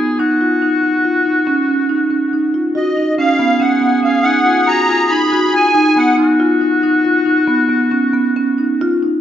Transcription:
0, 0, Header, 1, 4, 480
1, 0, Start_track
1, 0, Tempo, 427960
1, 209, Time_signature, 7, 2, 24, 8
1, 7408, Tempo, 438596
1, 10251, End_track
2, 0, Start_track
2, 0, Title_t, "Accordion"
2, 0, Program_c, 0, 21
2, 3095, Note_on_c, 0, 75, 83
2, 3535, Note_off_c, 0, 75, 0
2, 3569, Note_on_c, 0, 77, 111
2, 4044, Note_on_c, 0, 78, 87
2, 4059, Note_off_c, 0, 77, 0
2, 4488, Note_off_c, 0, 78, 0
2, 4528, Note_on_c, 0, 77, 94
2, 4745, Note_on_c, 0, 78, 101
2, 4771, Note_off_c, 0, 77, 0
2, 5243, Note_on_c, 0, 82, 122
2, 5248, Note_off_c, 0, 78, 0
2, 5717, Note_on_c, 0, 83, 117
2, 5737, Note_off_c, 0, 82, 0
2, 6212, Note_on_c, 0, 80, 125
2, 6214, Note_off_c, 0, 83, 0
2, 6702, Note_on_c, 0, 78, 90
2, 6704, Note_off_c, 0, 80, 0
2, 6917, Note_off_c, 0, 78, 0
2, 10251, End_track
3, 0, Start_track
3, 0, Title_t, "Oboe"
3, 0, Program_c, 1, 68
3, 0, Note_on_c, 1, 68, 127
3, 208, Note_on_c, 1, 66, 114
3, 225, Note_off_c, 1, 68, 0
3, 3264, Note_off_c, 1, 66, 0
3, 3571, Note_on_c, 1, 68, 118
3, 6885, Note_off_c, 1, 68, 0
3, 6929, Note_on_c, 1, 66, 123
3, 10003, Note_off_c, 1, 66, 0
3, 10251, End_track
4, 0, Start_track
4, 0, Title_t, "Marimba"
4, 0, Program_c, 2, 12
4, 217, Note_on_c, 2, 63, 91
4, 337, Note_off_c, 2, 63, 0
4, 458, Note_on_c, 2, 65, 90
4, 578, Note_off_c, 2, 65, 0
4, 697, Note_on_c, 2, 63, 86
4, 817, Note_off_c, 2, 63, 0
4, 937, Note_on_c, 2, 63, 75
4, 1057, Note_off_c, 2, 63, 0
4, 1176, Note_on_c, 2, 65, 88
4, 1295, Note_off_c, 2, 65, 0
4, 1412, Note_on_c, 2, 63, 74
4, 1532, Note_off_c, 2, 63, 0
4, 1649, Note_on_c, 2, 61, 97
4, 1770, Note_off_c, 2, 61, 0
4, 1891, Note_on_c, 2, 61, 71
4, 2011, Note_off_c, 2, 61, 0
4, 2125, Note_on_c, 2, 63, 82
4, 2246, Note_off_c, 2, 63, 0
4, 2362, Note_on_c, 2, 61, 75
4, 2485, Note_off_c, 2, 61, 0
4, 2615, Note_on_c, 2, 63, 78
4, 2734, Note_off_c, 2, 63, 0
4, 2851, Note_on_c, 2, 65, 75
4, 2971, Note_off_c, 2, 65, 0
4, 3086, Note_on_c, 2, 66, 101
4, 3206, Note_off_c, 2, 66, 0
4, 3331, Note_on_c, 2, 63, 78
4, 3450, Note_off_c, 2, 63, 0
4, 3573, Note_on_c, 2, 61, 96
4, 3692, Note_off_c, 2, 61, 0
4, 3806, Note_on_c, 2, 59, 88
4, 3927, Note_off_c, 2, 59, 0
4, 4035, Note_on_c, 2, 61, 99
4, 4158, Note_off_c, 2, 61, 0
4, 4277, Note_on_c, 2, 59, 78
4, 4399, Note_off_c, 2, 59, 0
4, 4517, Note_on_c, 2, 61, 85
4, 4639, Note_off_c, 2, 61, 0
4, 4755, Note_on_c, 2, 63, 72
4, 4878, Note_off_c, 2, 63, 0
4, 4996, Note_on_c, 2, 65, 82
4, 5119, Note_off_c, 2, 65, 0
4, 5242, Note_on_c, 2, 66, 77
4, 5364, Note_off_c, 2, 66, 0
4, 5482, Note_on_c, 2, 65, 90
4, 5604, Note_off_c, 2, 65, 0
4, 5731, Note_on_c, 2, 63, 86
4, 5850, Note_off_c, 2, 63, 0
4, 5968, Note_on_c, 2, 66, 90
4, 6089, Note_off_c, 2, 66, 0
4, 6208, Note_on_c, 2, 65, 80
4, 6329, Note_off_c, 2, 65, 0
4, 6443, Note_on_c, 2, 63, 113
4, 6566, Note_off_c, 2, 63, 0
4, 6689, Note_on_c, 2, 59, 82
4, 6809, Note_off_c, 2, 59, 0
4, 6929, Note_on_c, 2, 63, 108
4, 7050, Note_off_c, 2, 63, 0
4, 7177, Note_on_c, 2, 65, 101
4, 7296, Note_off_c, 2, 65, 0
4, 7417, Note_on_c, 2, 63, 83
4, 7534, Note_off_c, 2, 63, 0
4, 7656, Note_on_c, 2, 63, 87
4, 7773, Note_off_c, 2, 63, 0
4, 7892, Note_on_c, 2, 65, 91
4, 8009, Note_off_c, 2, 65, 0
4, 8120, Note_on_c, 2, 63, 88
4, 8239, Note_off_c, 2, 63, 0
4, 8360, Note_on_c, 2, 59, 96
4, 8480, Note_off_c, 2, 59, 0
4, 8598, Note_on_c, 2, 59, 77
4, 8719, Note_off_c, 2, 59, 0
4, 8841, Note_on_c, 2, 61, 90
4, 8961, Note_off_c, 2, 61, 0
4, 9082, Note_on_c, 2, 59, 85
4, 9202, Note_off_c, 2, 59, 0
4, 9331, Note_on_c, 2, 61, 94
4, 9450, Note_off_c, 2, 61, 0
4, 9573, Note_on_c, 2, 63, 71
4, 9693, Note_off_c, 2, 63, 0
4, 9825, Note_on_c, 2, 65, 114
4, 9942, Note_off_c, 2, 65, 0
4, 10059, Note_on_c, 2, 63, 83
4, 10178, Note_off_c, 2, 63, 0
4, 10251, End_track
0, 0, End_of_file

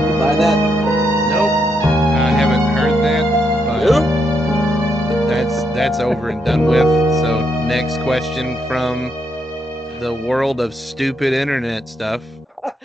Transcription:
0, 0, Header, 1, 3, 480
1, 0, Start_track
1, 0, Key_signature, -6, "minor"
1, 0, Tempo, 947867
1, 918, Time_signature, 4, 2, 24, 8
1, 918, Tempo, 1000000
1, 1398, Tempo, 1067616
1, 1878, Tempo, 1221996
1, 2358, Tempo, 1360544
1, 2838, Tempo, 1229508
1, 4278, Tempo, 1265823
1, 5149, End_track
2, 0, Start_track
2, 0, Title_t, "Violin section"
2, 0, Program_c, 0, 48
2, 0, Note_on_c, 0, 75, 61
2, 433, Note_on_c, 0, 82, 72
2, 434, Note_off_c, 0, 75, 0
2, 907, Note_off_c, 0, 82, 0
2, 921, Note_on_c, 0, 80, 61
2, 1154, Note_on_c, 0, 78, 56
2, 1157, Note_off_c, 0, 80, 0
2, 1394, Note_on_c, 0, 77, 60
2, 1398, Note_off_c, 0, 78, 0
2, 1872, Note_on_c, 0, 74, 54
2, 1876, Note_off_c, 0, 77, 0
2, 2587, Note_off_c, 0, 74, 0
2, 2834, Note_on_c, 0, 75, 42
2, 4291, Note_off_c, 0, 75, 0
2, 5149, End_track
3, 0, Start_track
3, 0, Title_t, "Grand piano"
3, 0, Program_c, 1, 0
3, 0, Control_c, 1, 64, 127
3, 0, Note_on_c, 1, 39, 51
3, 0, Note_on_c, 1, 51, 41
3, 0, Note_on_c, 1, 56, 43
3, 0, Note_on_c, 1, 71, 45
3, 0, Note_on_c, 1, 75, 46
3, 99, Note_off_c, 1, 75, 0
3, 196, Note_off_c, 1, 56, 0
3, 196, Note_on_c, 1, 56, 42
3, 341, Note_off_c, 1, 51, 0
3, 439, Note_off_c, 1, 71, 0
3, 439, Note_on_c, 1, 71, 45
3, 582, Note_off_c, 1, 56, 0
3, 682, Note_on_c, 1, 75, 41
3, 822, Note_off_c, 1, 71, 0
3, 921, Note_off_c, 1, 75, 0
3, 928, Note_off_c, 1, 39, 0
3, 928, Control_c, 1, 64, 0
3, 928, Note_on_c, 1, 39, 50
3, 1023, Control_c, 1, 64, 127
3, 1159, Note_on_c, 1, 56, 41
3, 1401, Note_on_c, 1, 70, 39
3, 1539, Note_off_c, 1, 56, 0
3, 1634, Note_on_c, 1, 77, 44
3, 1779, Note_off_c, 1, 70, 0
3, 1865, Note_off_c, 1, 39, 0
3, 1882, Note_on_c, 1, 39, 40
3, 2015, Note_off_c, 1, 77, 0
3, 2112, Note_on_c, 1, 56, 34
3, 2357, Note_on_c, 1, 70, 34
3, 2504, Note_off_c, 1, 56, 0
3, 2601, Note_on_c, 1, 77, 32
3, 2748, Note_off_c, 1, 70, 0
3, 2826, Note_off_c, 1, 39, 0
3, 2837, Note_off_c, 1, 77, 0
3, 2837, Note_on_c, 1, 39, 28
3, 2850, Control_c, 1, 64, 0
3, 2864, Note_on_c, 1, 51, 31
3, 2891, Note_on_c, 1, 58, 30
3, 2917, Note_on_c, 1, 66, 30
3, 2946, Note_on_c, 1, 70, 27
3, 2962, Control_c, 1, 64, 127
3, 2973, Note_on_c, 1, 78, 28
3, 4295, Note_off_c, 1, 39, 0
3, 4321, Note_off_c, 1, 51, 0
3, 4348, Note_off_c, 1, 58, 0
3, 4373, Note_off_c, 1, 66, 0
3, 4400, Note_off_c, 1, 70, 0
3, 4427, Note_off_c, 1, 78, 0
3, 5149, End_track
0, 0, End_of_file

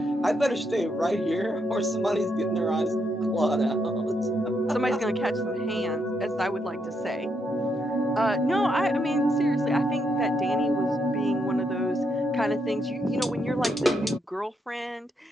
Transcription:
0, 0, Header, 1, 4, 480
1, 0, Start_track
1, 0, Key_signature, 3, "minor"
1, 0, Tempo, 500000
1, 13625, End_track
2, 0, Start_track
2, 0, Title_t, "Ambient pad"
2, 0, Program_c, 0, 92
2, 0, Note_on_c, 0, 57, 79
2, 0, Note_on_c, 0, 66, 73
2, 0, Note_on_c, 0, 73, 85
2, 2723, Note_off_c, 0, 73, 0
2, 2757, Note_on_c, 0, 71, 89
2, 5962, Note_off_c, 0, 57, 0
2, 5962, Note_off_c, 0, 66, 0
2, 5969, Note_off_c, 0, 71, 0
2, 5999, Note_on_c, 0, 62, 76
2, 6000, Note_on_c, 0, 59, 78
2, 6000, Note_on_c, 0, 73, 87
2, 12452, Note_off_c, 0, 62, 0
2, 12452, Note_off_c, 0, 73, 0
2, 12453, Note_off_c, 0, 59, 0
2, 12489, Note_on_c, 0, 66, 73
2, 12489, Note_on_c, 0, 73, 90
2, 12490, Note_on_c, 0, 57, 82
2, 13625, Note_off_c, 0, 57, 0
2, 13625, Note_off_c, 0, 66, 0
2, 13625, Note_off_c, 0, 73, 0
2, 13625, End_track
3, 0, Start_track
3, 0, Title_t, "Wobble bass"
3, 0, Program_c, 1, 39
3, 12491, Note_on_c, 1, 30, 93
3, 13219, Note_on_c, 1, 37, 80
3, 13234, Note_off_c, 1, 30, 0
3, 13496, Note_off_c, 1, 37, 0
3, 13509, Note_on_c, 1, 28, 95
3, 13625, Note_off_c, 1, 28, 0
3, 13625, End_track
4, 0, Start_track
4, 0, Title_t, "Drums"
4, 12693, Note_on_c, 9, 42, 75
4, 12789, Note_off_c, 9, 42, 0
4, 13100, Note_on_c, 9, 38, 35
4, 13100, Note_on_c, 9, 42, 78
4, 13196, Note_off_c, 9, 38, 0
4, 13196, Note_off_c, 9, 42, 0
4, 13219, Note_on_c, 9, 42, 36
4, 13305, Note_on_c, 9, 38, 114
4, 13315, Note_off_c, 9, 42, 0
4, 13401, Note_off_c, 9, 38, 0
4, 13508, Note_on_c, 9, 42, 77
4, 13604, Note_off_c, 9, 42, 0
4, 13625, End_track
0, 0, End_of_file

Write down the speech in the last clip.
I better stay right here, or somebody's getting their eyes clawed out. somebody's going to catch some hands, as I would like to say. Uh, no, I, I mean seriously, I think that Dany was being one of those kind of things. You you know when you're like the new girlfriend